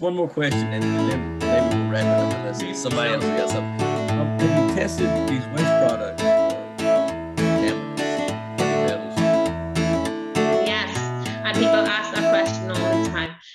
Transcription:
0.51 A2
0.81 E3 A3 C#4 E4
0.99 C#4 E4
1.11 E2
1.41 E3 A3 C#4 E4
1.58 C#4 E4
1.71 A2
2.01 E3 A3 C#4 E4
2.18 C#4 E4
2.31 B2
2.60 C#3
2.91 D3
3.20 D3 A3 D4 F#4
3.37 D4 F#4
3.50 A2
3.79 D3 A3 D4 F#4
3.96 D4 F#4
4.08 A2
4.39 E3 A3 C#4 E4
4.57 C#4 E4
4.68 E2
4.98 E3 A3 C#4 E4
5.16 C#4 E4
5.28 A2
5.57 E3 A3 C#4 E4
5.89 E2
6.18 E3 A3 C#4 E4
6.37 C#4 E4
6.50 A2
6.78 E3 A3 C#4 E4
6.95 C#4 E4
7.08 E2
7.37 E3 A3 C#4 E4
7.56 C#4 E4
7.68 D3
7.97 D3 A3 D4 F#4
8.17 D4 F#4
8.28 A2
8.58 D3 A3 D4 F#4
8.88 A2
9.17 E3 A3 C#4 E4
9.33 C#4 E4
9.46 E2
9.75 E3 A3 C#4 E4
9.93 C#4 E4
10.05 D3
10.35 D3 A3 D4 F#4
10.52 D4 F#4
10.66 F#2
10.95 B2
11.26 A2
11.54 E3 A3 C#4 E4
11.72 C#4 E4
11.86 E2
12.15 E3 A3 C#4 E4
12.32 C#4 E4
12.46 A2
12.74 E3 A3 C#4 E4
12.92 C#4 E4
13.05 E2

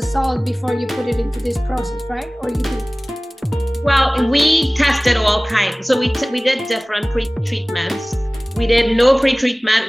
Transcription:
0.02 G1 A#4, closed hi-hat
0.24 D2, closed hi-hat
0.36 G2
0.46 closed hi-hat
0.68 A4, closed hi-hat
0.90 G4, snare, closed hi-hat
1.12 G1, closed hi-hat
1.34 closed hi-hat
1.40 closed hi-hat
1.45 G2, closed hi-hat
1.51 closed hi-hat
1.55 G1 F4, closed hi-hat
1.77 A#4, closed hi-hat
2.00 closed hi-hat
2.22 closed hi-hat
2.33 A#1
2.43 A4, closed hi-hat
2.49 closed hi-hat
2.55 G1, closed hi-hat
2.60 closed hi-hat
2.65 G4, snare, closed hi-hat
2.72 closed hi-hat
2.80 closed hi-hat
2.87 closed hi-hat
2.93 closed hi-hat
2.99 closed hi-hat
3.04 closed hi-hat
3.09 F4, closed hi-hat
3.16 closed hi-hat
3.23 closed hi-hat
3.30 closed hi-hat, open hi-hat
3.38 closed hi-hat
3.42 G2, closed hi-hat
3.52 C2 A#4, closed hi-hat
3.60 closed hi-hat
3.67 closed hi-hat
3.75 D#2, closed hi-hat
3.86 C2
3.97 closed hi-hat
4.18 A4, closed hi-hat
4.40 G4, snare, closed hi-hat
4.62 C2, closed hi-hat
4.84 closed hi-hat
4.90 closed hi-hat
4.96 closed hi-hat
5.01 closed hi-hat
5.06 C2 F4, closed hi-hat
5.28 A#4, closed hi-hat
5.50 C3, closed hi-hat
5.72 closed hi-hat
5.93 A4, closed hi-hat
6.05 C2
6.15 G4, snare, closed hi-hat
6.38 closed hi-hat
6.59 F4, closed hi-hat
6.65 closed hi-hat
6.71 closed hi-hat
6.76 closed hi-hat
6.81 closed hi-hat
7.03 G1 A#4, closed hi-hat
7.25 D2, closed hi-hat
7.37 G2
7.47 closed hi-hat
7.69 A4, closed hi-hat
7.90 G4, snare, closed hi-hat
8.12 G1, closed hi-hat
8.34 closed hi-hat
8.40 closed hi-hat
8.46 G2, closed hi-hat
8.51 closed hi-hat
8.56 G1 F4, closed hi-hat
8.78 A#4, closed hi-hat
9.00 closed hi-hat
9.22 closed hi-hat
9.34 A#1

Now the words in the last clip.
salt before you put it into this process, right? Or you do? Well, we tested all kinds. So we, t- we did different pre-treatments. We did no pre-treatment.